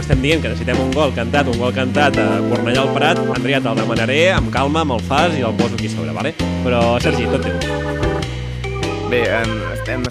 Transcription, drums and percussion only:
0.12 kick medium
0.12 ride soft
0.31 kick soft
0.31 hi-hat pedal medium
0.31 ride medium
0.74 snare soft
0.74 ride soft
0.92 kick soft
0.92 ride medium
1.34 ride soft
1.53 kick soft
1.53 hi-hat pedal medium
1.53 ride medium
1.95 ride soft
2.14 kick soft
2.14 ride medium
2.55 ride soft
2.75 kick soft
2.75 hi-hat pedal medium
2.75 ride medium
3.16 ride soft
3.35 kick soft
3.35 ride medium
3.77 snare soft
3.77 ride soft
3.96 kick soft
3.96 snare soft
3.96 hi-hat pedal soft
3.96 ride medium
4.37 kick medium
4.37 ride soft
4.57 kick soft
4.57 ride medium
4.99 ride soft
5.18 kick soft
5.18 hi-hat pedal medium
5.18 ride medium
5.59 snare medium
5.59 ride soft
5.78 kick soft
5.78 ride medium
6.20 ride soft
6.39 kick soft
6.39 hi-hat pedal medium
6.39 ride medium
6.81 snare soft
6.81 ride soft
7.00 kick soft
7.00 ride medium
7.42 ride soft
7.61 kick soft
7.61 hi-hat pedal medium
7.61 ride medium
8.03 kick soft
8.03 ride soft
8.22 kick soft
8.22 ride medium
8.64 ride soft
8.83 kick soft
8.83 hi-hat pedal medium
8.83 ride medium
9.25 ride soft
9.44 kick soft
9.44 ride medium
9.85 ride soft

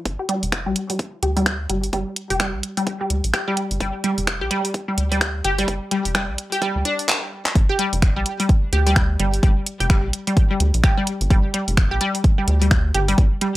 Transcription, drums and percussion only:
0.05 kick loud
0.05 closed hi-hat soft
0.29 closed hi-hat medium
0.43 closed hi-hat soft
0.52 finger snap medium
0.52 kick loud
0.52 closed hi-hat soft
0.76 closed hi-hat medium
0.90 closed hi-hat soft
0.99 kick loud
0.99 closed hi-hat soft
1.23 closed hi-hat medium
1.37 closed hi-hat soft
1.46 finger snap medium
1.46 kick loud
1.46 closed hi-hat soft
1.70 closed hi-hat medium
1.83 closed hi-hat medium
1.93 kick loud
1.93 closed hi-hat soft
2.16 closed hi-hat medium
2.30 closed hi-hat medium
2.40 finger snap medium
2.40 kick loud
2.40 closed hi-hat soft
2.63 closed hi-hat medium
2.77 closed hi-hat medium
2.87 kick loud
2.87 closed hi-hat soft
3.10 closed hi-hat medium
3.24 closed hi-hat medium
3.34 finger snap medium
3.34 kick loud
3.34 closed hi-hat soft
3.57 closed hi-hat medium
3.71 closed hi-hat medium
3.80 kick loud
3.80 closed hi-hat soft
4.04 closed hi-hat medium
4.18 closed hi-hat medium
4.27 finger snap medium
4.27 kick loud
4.27 closed hi-hat soft
4.51 closed hi-hat medium
4.65 closed hi-hat medium
4.74 kick loud
4.74 closed hi-hat soft
4.98 closed hi-hat medium
5.12 closed hi-hat medium
5.21 finger snap medium
5.21 kick loud
5.21 closed hi-hat soft
5.45 closed hi-hat medium
5.58 closed hi-hat medium
5.68 kick loud
5.68 closed hi-hat soft
5.91 closed hi-hat medium
6.05 closed hi-hat medium
6.15 finger snap loud
6.15 kick loud
6.15 closed hi-hat soft
6.38 closed hi-hat medium
6.52 closed hi-hat medium
6.62 kick loud
6.62 closed hi-hat soft
6.85 closed hi-hat medium
6.99 closed hi-hat medium
7.09 clap loud
7.46 clap medium
7.55 kick loud
7.55 closed hi-hat soft
7.79 closed hi-hat medium
7.93 closed hi-hat medium
8.02 finger snap loud
8.02 kick loud
8.02 closed hi-hat soft
8.26 closed hi-hat medium
8.40 closed hi-hat medium
8.49 kick loud
8.49 closed hi-hat soft
8.73 closed hi-hat medium
8.87 closed hi-hat medium
8.96 finger snap loud
8.96 kick loud
8.96 closed hi-hat soft
9.20 closed hi-hat medium
9.34 closed hi-hat medium
9.43 kick loud
9.43 closed hi-hat soft
9.66 closed hi-hat loud
9.80 closed hi-hat medium
9.90 finger snap loud
9.90 kick loud
9.90 closed hi-hat soft
10.13 closed hi-hat loud
10.27 closed hi-hat medium
10.37 kick loud
10.37 closed hi-hat soft
10.60 closed hi-hat loud
10.74 closed hi-hat medium
10.84 finger snap loud
10.84 kick loud
10.84 closed hi-hat soft
11.07 closed hi-hat loud
11.21 closed hi-hat medium
11.30 kick loud
11.30 closed hi-hat soft
11.54 closed hi-hat loud
11.68 closed hi-hat medium
11.77 finger snap medium
11.77 kick loud
11.77 closed hi-hat soft
12.01 closed hi-hat loud
12.15 closed hi-hat medium
12.24 kick loud
12.24 closed hi-hat soft
12.48 closed hi-hat loud
12.62 closed hi-hat medium
12.71 finger snap loud
12.71 kick loud
12.71 closed hi-hat soft
12.95 closed hi-hat loud
13.08 closed hi-hat medium
13.18 kick loud
13.18 closed hi-hat soft
13.41 closed hi-hat loud

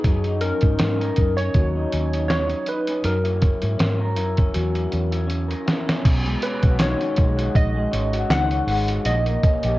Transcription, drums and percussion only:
0.04 kick medium
0.04 closed hi-hat medium
0.24 closed hi-hat soft
0.41 closed hi-hat medium
0.61 kick medium
0.61 closed hi-hat soft
0.79 snare loud
0.79 closed hi-hat medium
1.01 closed hi-hat soft
1.16 kick medium
1.16 closed hi-hat medium
1.38 closed hi-hat soft
1.54 kick medium
1.54 closed hi-hat medium
1.92 closed hi-hat medium
2.13 closed hi-hat soft
2.30 snare medium
2.30 closed hi-hat medium
2.50 closed hi-hat soft
2.67 closed hi-hat medium
2.87 closed hi-hat medium
3.04 closed hi-hat medium
3.25 closed hi-hat soft
3.42 kick medium
3.42 closed hi-hat medium
3.62 closed hi-hat soft
3.79 snare loud
3.79 closed hi-hat medium
4.16 closed hi-hat medium
4.37 kick medium
4.37 closed hi-hat soft
4.54 closed hi-hat medium
4.75 closed hi-hat soft
4.92 closed hi-hat medium
5.12 closed hi-hat soft
5.30 closed hi-hat medium
5.51 closed hi-hat soft
5.68 snare medium
5.68 closed hi-hat medium
5.89 snare medium
5.89 closed hi-hat medium
6.05 kick loud
6.05 closed hi-hat loud
6.05 crash loud
6.26 closed hi-hat soft
6.42 closed hi-hat medium
6.63 kick medium
6.63 closed hi-hat soft
6.79 snare loud
6.79 clap medium
6.79 closed hi-hat medium
7.01 closed hi-hat soft
7.17 kick medium
7.17 closed hi-hat medium
7.39 closed hi-hat soft
7.55 kick loud
7.55 closed hi-hat medium
7.93 closed hi-hat medium
8.13 closed hi-hat medium
8.30 snare loud
8.30 clap medium
8.30 closed hi-hat medium
8.51 closed hi-hat soft
8.68 open hi-hat medium
8.88 closed hi-hat medium
9.05 closed hi-hat loud
9.26 closed hi-hat soft
9.43 kick medium
9.43 closed hi-hat medium
9.63 closed hi-hat medium

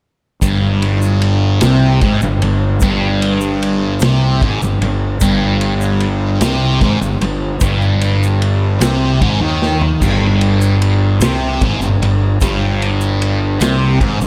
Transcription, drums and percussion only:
0.42 kick loud
0.42 ride medium
0.42 shaker loud
0.82 ride medium
1.02 shaker medium
1.22 ride medium
1.61 snare loud
1.61 ride loud
1.61 shaker loud
2.01 kick loud
2.01 ride medium
2.01 shaker soft
2.21 shaker medium
2.42 ride medium
2.80 kick loud
2.80 ride medium
2.80 shaker medium
3.22 ride medium
3.41 shaker medium
3.63 ride medium
4.00 snare loud
4.00 ride medium
4.00 shaker loud
4.41 kick loud
4.41 ride medium
4.41 shaker soft
4.62 shaker medium
4.82 ride medium
5.20 kick medium
5.20 ride medium
5.20 shaker loud
5.61 ride medium
5.81 shaker medium
6.00 ride medium
6.41 snare loud
6.41 ride medium
6.41 shaker medium
6.81 kick loud
6.81 ride medium
6.81 shaker soft
7.02 shaker medium
7.21 ride medium
7.60 kick loud
7.60 ride medium
7.60 shaker loud
7.81 shaker soft
8.01 ride medium
8.01 shaker soft
8.23 shaker medium
8.42 ride medium
8.81 snare loud
8.81 ride loud
8.81 shaker medium
9.21 kick loud
9.21 ride medium
9.62 snare medium
9.81 floor tom medium
10.01 kick loud
10.01 crash medium
10.01 shaker loud
10.41 ride medium
10.61 shaker medium
10.82 ride medium
11.21 snare loud
11.21 ride medium
11.21 shaker medium
11.61 kick loud
11.61 ride medium
11.61 shaker soft
11.82 shaker medium
12.03 ride medium
12.41 kick loud
12.41 ride medium
12.41 shaker medium
12.82 ride medium
13.01 shaker medium
13.22 ride medium
13.61 snare loud
13.61 ride medium
13.61 shaker loud
14.01 kick loud
14.01 ride medium
14.01 shaker soft
14.21 shaker medium

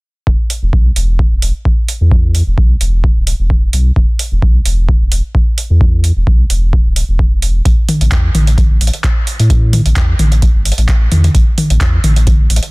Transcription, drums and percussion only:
0.27 kick loud
0.50 open hi-hat medium
0.73 kick loud
0.96 open hi-hat medium
1.19 kick loud
1.42 open hi-hat medium
1.65 kick loud
1.88 open hi-hat loud
2.11 kick loud
2.35 open hi-hat medium
2.58 kick loud
2.81 open hi-hat medium
3.04 kick loud
3.27 open hi-hat loud
3.50 kick loud
3.73 open hi-hat loud
3.96 kick loud
4.19 open hi-hat loud
4.42 kick loud
4.65 open hi-hat loud
4.89 kick loud
5.12 open hi-hat loud
5.35 kick loud
5.58 open hi-hat loud
5.81 kick loud
6.04 open hi-hat loud
6.27 kick loud
6.50 open hi-hat loud
6.73 kick loud
6.96 open hi-hat loud
7.19 kick loud
7.42 open hi-hat loud
7.65 kick loud
7.65 closed hi-hat medium
7.89 open hi-hat loud
7.89 mid tom medium
8.01 closed hi-hat soft
8.12 kick loud
8.12 clap loud
8.12 closed hi-hat medium
8.35 open hi-hat loud
8.35 mid tom medium
8.47 closed hi-hat soft
8.58 kick loud
8.58 closed hi-hat medium
8.58 mid tom medium
8.81 open hi-hat loud
8.87 closed hi-hat medium
8.93 closed hi-hat soft
9.04 kick loud
9.04 clap loud
9.04 closed hi-hat medium
9.27 open hi-hat loud
9.40 closed hi-hat soft
9.50 kick loud
9.50 closed hi-hat medium
9.73 open hi-hat medium
9.73 mid tom medium
9.86 closed hi-hat soft
9.96 kick loud
9.96 clap loud
9.96 closed hi-hat medium
10.19 open hi-hat loud
10.19 mid tom medium
10.32 closed hi-hat soft
10.42 kick loud
10.42 closed hi-hat medium
10.65 open hi-hat medium
10.72 closed hi-hat medium
10.78 closed hi-hat soft
10.88 kick loud
10.88 clap loud
10.88 closed hi-hat medium
11.12 open hi-hat loud
11.12 mid tom medium
11.24 closed hi-hat medium
11.24 mid tom medium
11.35 kick loud
11.35 closed hi-hat medium
11.58 open hi-hat medium
11.58 mid tom medium
11.70 closed hi-hat medium
11.81 kick loud
11.81 clap loud
11.81 closed hi-hat medium
12.04 open hi-hat medium
12.04 mid tom medium
12.16 closed hi-hat medium
12.27 kick loud
12.27 closed hi-hat medium
12.27 mid tom medium
12.50 open hi-hat loud
12.56 closed hi-hat medium
12.63 closed hi-hat soft

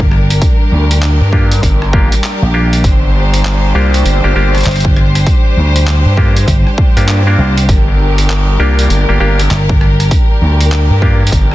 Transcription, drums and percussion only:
0.12 cross-stick medium
0.30 cross-stick soft
0.30 closed hi-hat medium
0.42 kick loud
0.42 closed hi-hat medium
0.91 closed hi-hat medium
1.02 clap loud
1.02 closed hi-hat medium
1.33 kick medium
1.52 closed hi-hat medium
1.63 kick medium
1.63 closed hi-hat medium
1.82 cross-stick soft
1.93 kick loud
2.12 closed hi-hat medium
2.24 clap loud
2.24 closed hi-hat medium
2.73 closed hi-hat medium
2.84 kick loud
2.84 closed hi-hat medium
3.34 closed hi-hat medium
3.45 clap loud
3.45 closed hi-hat medium
3.94 closed hi-hat medium
4.06 closed hi-hat medium
4.55 cross-stick soft
4.55 closed hi-hat soft
4.58 closed hi-hat soft
4.61 closed hi-hat soft
4.63 clap loud
4.63 closed hi-hat soft
4.66 closed hi-hat medium
4.71 closed hi-hat medium
4.76 closed hi-hat medium
4.80 closed hi-hat medium
4.85 kick loud
4.97 cross-stick soft
5.15 cross-stick soft
5.15 closed hi-hat medium
5.27 kick loud
5.27 closed hi-hat soft
5.76 closed hi-hat medium
5.87 clap loud
5.87 closed hi-hat medium
6.17 kick medium
6.37 closed hi-hat medium
6.48 kick medium
6.48 closed hi-hat soft
6.67 cross-stick soft
6.78 kick loud
6.97 closed hi-hat medium
7.08 clap loud
7.08 closed hi-hat medium
7.58 closed hi-hat medium
7.69 kick loud
7.69 closed hi-hat medium
8.18 closed hi-hat medium
8.30 clap loud
8.30 closed hi-hat soft
8.79 closed hi-hat medium
8.90 closed hi-hat soft
9.39 cross-stick soft
9.39 closed hi-hat medium
9.51 clap loud
9.51 closed hi-hat soft
9.69 kick loud
9.81 cross-stick soft
10.00 cross-stick soft
10.00 closed hi-hat medium
10.11 kick loud
10.11 closed hi-hat soft
10.61 closed hi-hat medium
10.72 clap loud
10.72 closed hi-hat soft
11.02 kick medium
11.27 closed hi-hat medium
11.32 kick medium
11.32 closed hi-hat soft
11.51 cross-stick soft

